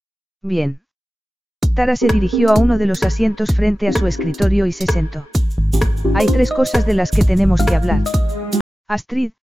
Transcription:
1.63 kick, closed hi-hat
2.01 synth stab C4 G4 G#4 A#4
2.09 kick, cross-stick, closed hi-hat
2.33 synth stab C4 G4 G#4 A#4
2.48 closed hi-hat
2.56 synth stab C4 G4 G#4 A#4, kick, closed hi-hat
2.94 closed hi-hat
3.02 kick, cross-stick, closed hi-hat
3.49 kick, closed hi-hat
3.88 synth stab C4 D#4 F4 G4
3.95 kick, cross-stick, closed hi-hat
4.19 synth stab C4 D#4 F4 G4
4.34 closed hi-hat
4.42 kick, closed hi-hat
4.81 closed hi-hat
4.88 kick, cross-stick, closed hi-hat
5.34 kick, closed hi-hat, shaker
5.50 shaker
5.58 fm bass G#1
5.73 fm bass G#1, synth stab C#4 D#4 F4 G4, shaker
5.81 kick, cross-stick, closed hi-hat
5.97 shaker
6.05 fm bass G#1, synth stab C#4 D#4 F4 G4
6.20 synth pluck C5, closed hi-hat, shaker
6.28 synth stab C#4 D#4 F4 G4, synth pluck C5, kick, closed hi-hat, shaker
6.43 shaker
6.51 synth pluck D#5
6.66 closed hi-hat, shaker
6.74 kick, cross-stick, closed hi-hat, shaker
6.90 shaker
7.12 fm bass G#1, shaker
7.21 kick, closed hi-hat, shaker
7.36 shaker
7.44 fm bass G#1
7.59 fm bass G#1, synth stab G#3 D#4 F4 G4, synth pluck F5, shaker
7.67 synth pluck F5, kick, cross-stick, closed hi-hat, shaker
7.82 shaker
7.91 fm bass G#1, synth stab G#3 D#4 F4 G4
8.06 synth pluck D#5, closed hi-hat, shaker
8.14 synth pluck D#5, kick, closed hi-hat, swell, shaker
8.29 shaker
8.52 synth stab G#3 D#4 F4 G4, closed hi-hat, shaker

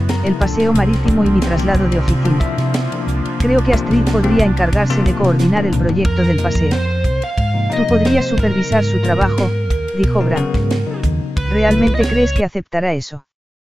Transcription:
Already playing: fingered electric bass F#2, tine electric piano C#3 F#3 B3 E4, string section E3 G#3 B3 F#4
0.09 tine electric piano A#4 A#5, snare, hi-hat pedal, ride
0.24 tine electric piano C#3 F#3 B3 E4, ride
0.40 fingered electric bass C2, tine electric piano C3 F3 A#3 D4 A4 A5, string section D3 F3 A#3 C4, kick, hi-hat pedal
0.58 muted fingered electric bass stroke, snare, ride
0.74 fingered electric bass C2, hi-hat pedal, ride
0.93 snare, ride
1.05 tine electric piano C3 F3 A#3 D4, kick, hi-hat pedal
1.24 fingered electric bass C2, ride
1.42 tine electric piano G4 C5 D5 G5, snare, hi-hat pedal, ride
1.58 tine electric piano C3 F3 A#3 D4, ride
1.73 fingered electric bass C2, tine electric piano A#3 E4, kick, hi-hat pedal
1.91 tine electric piano A#3 E4, ride
2.08 fingered electric bass C3, kick, hi-hat pedal, ride
2.23 tine electric piano C3 F3 A#3 D4, ride
2.40 tine electric piano E4 E5, kick, hi-hat pedal
2.58 fingered electric bass C3, snare, ride
2.74 snare, hi-hat pedal, ride
2.92 tine electric piano C3 F3 A#3 D4, ride
3.07 fingered electric bass C2, string section D4, hi-hat pedal
3.25 muted fingered electric bass stroke, ride
3.40 fingered electric bass C2, kick, hi-hat pedal, ride
3.58 ride
3.72 tine electric piano C3 F3 A#3 D4, kick, hi-hat pedal
3.90 fingered electric bass C2, snare, ride
4.07 snare, hi-hat pedal, ride
4.23 tine electric piano C3 F3 A#3 C4, ride
4.39 fingered electric bass C2, tine electric piano A#3 D4, kick, hi-hat pedal
4.56 tine electric piano A#3 C4, ride
4.72 fingered electric bass C3, kick, hi-hat pedal, ride
4.90 tine electric piano C3 F3 A#3 F4, snare, ride
5.06 kick, hi-hat pedal
5.23 fingered electric bass C3, snare, ride
5.39 snare, hi-hat pedal
5.55 tine electric piano C3 F3 A#3 D4, high tom
5.72 fingered electric bass C2, hi-hat pedal, mid tom
5.89 floor tom
6.05 fingered electric bass F2, lead electric guitar A#4, kick, ride
6.23 snare
6.38 tine electric piano C3 F3 A#3 D#4, hi-hat pedal, ride
6.55 fingered electric bass F2, kick, ride
6.71 lead electric guitar C5, snare, ride
7.04 fingered electric bass C2, kick, hi-hat pedal, ride
7.22 lead electric guitar F5, ride
7.38 fingered electric bass G#2, kick, ride
7.54 tine electric piano C3 F3 A#3 D#4
7.70 tine electric piano C3 F3 A#3 D#4, lead electric guitar D#5, muted fingered electric bass stroke, hi-hat pedal, ride
7.88 fingered electric bass F2, ride
8.05 lead electric guitar C5, snare, ride
8.20 tine electric piano C3 F3 A#3 C4
8.36 fingered electric bass G#2, tine electric piano C#3 F#3 B3 D#4, lead electric guitar A#4, kick, hi-hat pedal, ride
8.55 muted fingered electric bass stroke
8.71 fingered electric bass G#2, ride
9.03 tine electric piano C#3 F#3 B3 F4, hi-hat pedal, ride
9.21 fingered electric bass G#2, kick, ride
9.36 tine electric piano B3 D#4, snare, ride
9.70 fingered electric bass D#2, kick, hi-hat pedal, ride
9.88 ride
10.03 fingered electric bass B2, kick, ride
10.20 tine electric piano C#3 F#3 B3 D#4
10.36 tine electric piano C#3 F#3 B3 F#4, muted fingered electric bass stroke, hi-hat pedal, ride
10.54 fingered electric bass G#2, kick, snare, ride
10.71 snare, ride
10.86 tine electric piano C#3 F#3 B3 D#4
11.03 fingered electric bass D#2, kick, hi-hat pedal, ride
11.21 muted fingered electric bass stroke
11.37 fingered electric bass C#2, lead electric guitar B4, kick, ride
11.68 tine electric piano C#3 F#3 B3 E4, hi-hat pedal, ride
11.87 fingered electric bass C#2, kick, ride
11.95 lead electric guitar D#5
12.01 tine electric piano B3, lead electric guitar C#5, snare, ride
12.36 fingered electric bass G#1, kick, hi-hat pedal, ride

